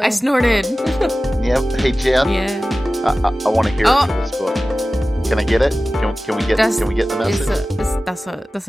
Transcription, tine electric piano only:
0.40 C4 D4 G4 A4
0.78 C4 D4 G4 A4
2.25 C4 D4 G4 A4
2.63 C4 D4 G4 A4
4.09 A#3 D4 E4 A4
4.47 A#3 D4 E4 A4
5.94 A#3 D4 F4 A4
6.32 A#3 D4 F4 A4
7.10 A#3 D4 F4 A4
7.47 A#3 D4 F4 A4
7.79 C4 D4 G4 A4

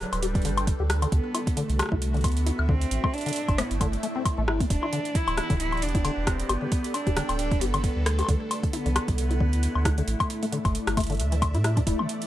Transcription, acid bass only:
0.23 G4
0.45 D3
0.80 G4
1.02 D3
1.35 E4
1.57 D3
1.92 E4
2.14 D3
2.46 E4
2.69 D3
3.04 A3
3.26 D3
3.58 A3
3.81 D3
4.03 A3
4.16 C4
4.38 A3
4.48 E4
4.60 A3
4.83 E4
4.93 D3
5.38 E4
5.50 D3
5.95 E4
6.05 D3
6.49 G4
6.62 D3
7.07 G4
7.17 D3
7.61 G4
7.74 D3
8.19 G4
8.29 D3
8.73 E4
8.86 D3
9.31 E4
9.40 D3
9.85 E4
9.98 D3
10.43 A3
10.52 D3
10.97 A3
11.10 D3
11.32 E3
11.55 E4
11.64 E4
11.77 D4
11.87 E4
11.99 D3

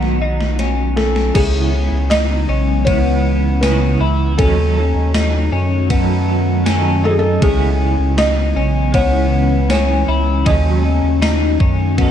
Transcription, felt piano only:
Already playing: B4
0.96 A4
1.35 G#4
2.10 D#5
2.85 C#5
3.61 B4
4.38 A4
7.05 A4
7.11 G#4
7.19 A4
7.42 G#4
8.18 D#5
8.94 C#5
9.70 C#5
10.46 D#5

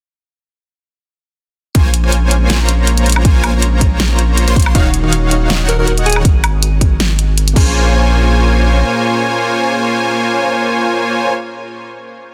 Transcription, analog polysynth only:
1.75 A#3 F4 C5 C#5 G#5
2.04 A#3 F4 C5 C#5 G#5
2.60 A#3 F4 C5 C#5 A#5
3.25 A#3 F4 C5 C#5 G#5
3.54 A#3 F4 C5 C#5 A#5
4.47 A#3 F4 C5 C#5 C6
4.75 D#3 D#4 F#4 C#5 F5
5.04 D#3 D#4 F#4 C#5 F5
5.60 D#3 D#4 F#4 C#5 F#5
7.56 A#3 F4 C5 C#5 G#5

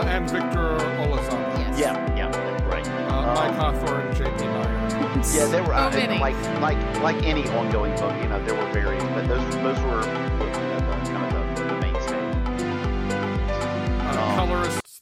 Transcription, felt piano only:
0.02 B3
0.15 B3
0.27 E4
0.40 B3
0.53 G4
0.79 B4
0.92 B4
1.17 C5
1.30 B3
1.43 E4
1.55 B3
1.68 B3
1.81 E4
1.94 B3
2.07 G4
2.33 B4
2.46 B4
2.71 C5
2.84 B3
2.97 E4
3.10 B3
3.23 B3
3.36 E4
3.49 B3
3.61 G4
3.87 B4
4.00 B4
4.25 C5
4.38 A3
4.51 E4
4.63 A3
4.77 A3
4.89 E4
5.02 A3
5.15 G4
5.41 A4
5.53 A4
5.79 C5
5.92 A3
6.05 E4
6.18 A3
6.30 A3
6.43 E4
6.56 A3
6.69 G4
6.94 A4
7.07 A4
7.33 C5
7.46 A3
7.59 E4
7.72 A3
7.84 A3
7.97 E4
8.10 A3
8.23 G4
8.48 B4
8.61 G4
8.87 C5
9.00 B3
9.13 E4
9.25 B3
9.39 B3
9.51 E4
9.64 B3
9.77 G4
10.02 B4
10.15 G4
10.41 C5
10.53 B3
10.66 E4
10.79 B3
10.92 B3
11.05 E4
11.17 B3
11.30 G4
11.56 B4
11.69 G4
11.95 C5
12.07 B3
12.20 E4
12.33 B3
12.46 B3
12.59 F4
12.71 B3
12.84 G4
13.10 B4
13.23 G4
13.48 D5
13.61 B3
13.74 F4
13.87 B3
14.00 B3
14.12 F4
14.26 B3
14.38 G4
14.64 B4
14.77 G4

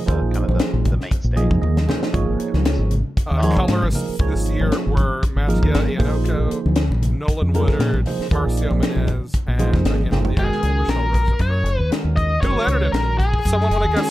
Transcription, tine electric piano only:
0.06 F3 A#3 D#4 G#4 C5
1.36 F3 A#3 D#4 G#4 D#5 G#5
1.62 D#5
1.88 F3 A#3 D#4 G#4 C5
2.13 F3 A#3 D#4 G#4 C#5
3.43 F3 A#3 D#4 G#4 C#5
3.94 F3 A#3 D#4 G#4 A#4
4.19 F3 A#3 D#4 G#4 C#5
5.47 F3 A#3 D#4 G#4 A#4
5.98 F3 A#3 D#4 G#4 C5
7.54 F3 A#3 D#4 G#4 A#4
8.06 F3 A#3 D#4 G#4 C5
8.31 F3 A#3 D#4 G#4 D5
9.59 F3 A#3 D#4 G#4 C5
9.86 D#5
10.12 F3 A#3 D#4 G#4 C5 G5
10.37 D#3 G#3 C#4 F#4 A#4
11.91 D#3 G#3 C#4 F#4 A#4
12.42 D#3 G#3 C#4 F#4 A#4
13.96 D#3 G#3 C#4 F#4 C#5

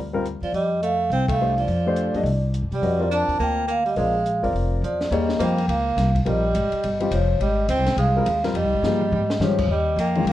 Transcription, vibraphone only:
0.43 D5
0.54 D#5
0.84 F5
1.13 G5
1.31 F5
1.59 D5
2.75 D5
3.14 A5
3.43 G5
3.71 F5
3.89 D#5
3.99 F5
4.84 D5
5.14 D#5
5.43 G5
5.71 F5
6.28 D#5
7.13 C#5
7.42 D#5
7.70 G5
7.99 F5
8.56 D#5
9.42 C#5
9.71 D#5
10.00 G5
10.29 F5

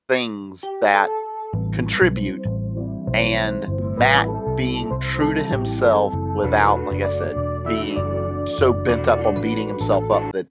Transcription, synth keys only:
0.63 G4
0.94 A4
1.54 B4
2.16 C5
2.77 D5
3.07 C5
3.98 B4
4.28 A4
4.90 C5
5.21 A4
5.52 G4
5.82 A4
6.44 B4
7.04 D5
7.66 E5
7.96 D5
8.88 D5
9.36 B4
9.81 A4

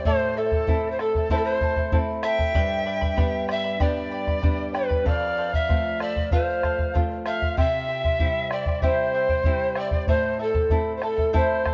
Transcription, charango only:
0.06 E4 A4 C5 E5 A5
0.37 E4 A4 E5 A5
0.52 E4 A4 A5
0.68 E4 A4 E5 A5
0.99 E4 A4 E5 A5
1.16 E4 A4 A5
1.31 E4 A4 C5 E5 A5
1.61 E4 A4 E5 A5
1.76 E4 A4 A5
1.92 E4 A4 E5 A5
2.23 E4 A4 E5 A5
2.38 E4 A4 A5
2.54 G4 B4 D5 G5 B5
2.85 B4 D5 G5 B5
3.01 B4 D5 B5
3.16 B4 D5 G5 B5
3.48 B4 D5 G5 B5
3.64 B4 D5 B5
3.80 G4 B4 D5 G5 B5
4.11 B4 D5 G5 B5
4.27 B4 D5 B5
4.42 B4 D5 G5 B5
4.74 B4 D5 G5 B5
4.89 B4 D5 B5
5.05 A4 C5 F5
5.37 A4 C5 F5
5.53 C5 F5
5.68 A4 C5
5.99 A4 C5 F5
6.16 C5 F5
6.31 A4 C5 F5
6.63 A4 C5 F5
6.79 C5 F5
6.94 A4 C5 F5
7.26 A4 C5 F5
7.41 C5 F5
7.57 E4 G4 C5 E5 G5
7.88 E4 C5 E5 G5
8.03 E4 C5 G5
8.20 E4 C5 E5 G5
8.52 E4 C5 E5 G5
8.67 E4 C5 G5
8.82 E4 G4 C5 E5 G5
9.14 E4 C5 E5 G5
9.30 E4 C5 G5
9.45 E4 C5 E5 G5
9.76 E4 C5 E5 G5
9.92 E4 C5 G5
10.08 E4 A4 C5 E5 A5
10.39 E4 A4 E5 A5
10.54 E4 A4 A5
10.70 E4 A4 E5 A5
11.02 E4 A4 E5 A5
11.17 E4 A4 A5
11.33 E4 A4 C5 E5 A5
11.65 E4 A4 E5 A5

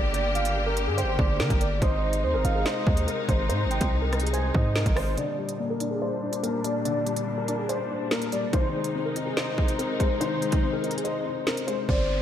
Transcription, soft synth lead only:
0.35 F5
0.98 G5
1.19 D5
1.82 D#5
2.24 C5
2.45 F5
2.66 D#5
3.71 G5
4.34 G#5
4.55 D#5
11.89 C5

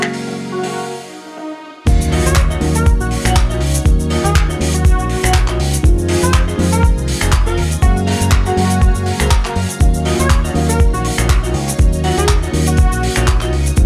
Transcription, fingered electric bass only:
1.87 D#2
2.26 D#2
2.61 D#2
3.00 A#1
3.25 A#1
3.61 C#2
3.85 D#2
4.24 D#2
4.60 D#2
4.99 A#1
5.24 A#1
5.60 C#2
5.84 F2
6.23 F2
6.58 F2
6.97 C2
7.22 F1
7.57 D#2
7.82 F#2
8.21 F#2
8.57 F#2
8.95 F#2
9.20 C#2
9.56 F#2
9.81 D#2
10.19 D#2
10.55 D#2
10.93 A#1
11.18 A#1
11.54 C#2
11.79 D#2
12.17 D#2
12.53 D#2
12.92 A#1
13.17 A#1
13.53 C#2
13.78 F2

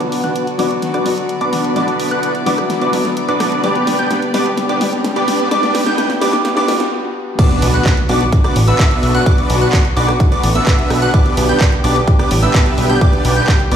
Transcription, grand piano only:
Already playing: F#3 B3 D4 F#4
0.58 F#3 B3 D4 F#4
1.05 F#3 B3 D4 F#4
1.75 F#3 B3 D4 F#4
2.46 F#3 B3 D4 F#4
2.92 F#3 B3 D4 F#4
3.63 G3 B3 D4 G4
4.34 G3 B3 D4 G4
4.80 G3 B3 D4 G4
5.50 G3 B3 D4 G4
6.21 G3 B3 D4 G4
6.67 G3 B3 D4 G4

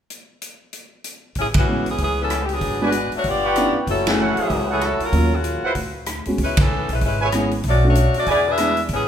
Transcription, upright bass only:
1.36 A1
1.99 C#2
2.61 G#1
3.12 muted upright bass stroke
3.24 G1
3.74 muted upright bass stroke
3.87 F#1
4.37 muted upright bass stroke
4.50 C#2
5.00 muted upright bass stroke
5.12 D#2
5.63 muted upright bass stroke
5.75 D2
6.26 D2
6.38 C#2
6.89 B1
7.01 G#1
7.64 B1
8.27 E2
8.89 A1

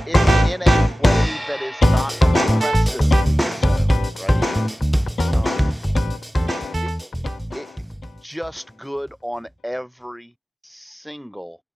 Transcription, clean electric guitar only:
0.14 C4 D4 G4 C5
0.27 C4 D4 G4 B4
0.66 C4 D4 G4 B4
1.04 C4 D4 G4 B4
1.82 C4 D4 G4 B4
2.08 muted clean electric guitar stroke
2.21 C4 D4 G4 C5
2.33 C4 D4 G4 B4
2.59 muted clean electric guitar stroke
2.73 muted clean electric guitar stroke
2.99 muted clean electric guitar stroke
3.11 C4 D4 G4 B4
3.25 muted clean electric guitar stroke
3.51 muted clean electric guitar stroke
3.63 C4 D4 G4 B4
3.77 muted clean electric guitar stroke
3.89 C4 D4 G4 B4
4.15 muted clean electric guitar stroke
4.29 C4 D4 G4 C5
4.41 C4 D4 G4 B4
4.81 muted clean electric guitar stroke
5.06 muted clean electric guitar stroke
5.18 C4 D4 G4 B4
5.32 muted clean electric guitar stroke
5.44 C4 D4 G4 B4
5.70 muted clean electric guitar stroke
5.83 muted clean electric guitar stroke
5.95 C4 D4 G4 B4
6.22 muted clean electric guitar stroke
6.35 C4 D4 G4 C5
6.47 C4 D4 G4 B4
6.73 muted clean electric guitar stroke
6.86 muted clean electric guitar stroke
7.13 muted clean electric guitar stroke
7.24 C4 D4 G4 B4
7.39 muted clean electric guitar stroke
7.51 C4 D4 G4 B4
7.77 muted clean electric guitar stroke
7.90 muted clean electric guitar stroke
8.02 C4 D4 G4 B4
8.28 muted clean electric guitar stroke
8.41 C4 D4 G4 C5
8.54 C4 D4 G4 B4
8.94 muted clean electric guitar stroke
9.20 muted clean electric guitar stroke
9.33 C4 D4 G4 B4
9.47 muted clean electric guitar stroke
9.58 C4 D4 G4 B4
9.84 muted clean electric guitar stroke
9.98 muted clean electric guitar stroke

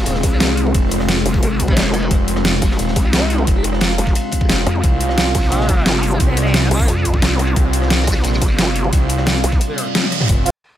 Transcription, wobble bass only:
0.23 C2
1.26 F1
1.43 G#1
1.77 F1
2.62 F1
2.96 C2
3.98 F1
4.67 F2
5.35 C2
5.69 G1
6.71 C2
6.88 F2
7.22 C2
8.07 C2
8.42 G1
9.44 C2

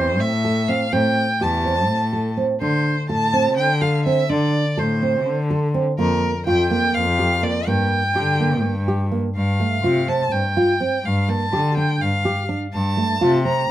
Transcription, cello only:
Already playing: E2
0.20 A2
0.93 A2
1.40 E2
1.88 A2
2.61 D3
3.09 A2
3.57 D3
4.30 D3
4.78 A2
5.26 D3
5.98 F2
6.46 F2
6.94 F2
7.66 G2
8.14 D3
8.63 G2
9.35 G2
9.83 C3
10.32 G2
11.04 G2
11.52 D3
12.01 G2
12.73 G2
13.21 C3

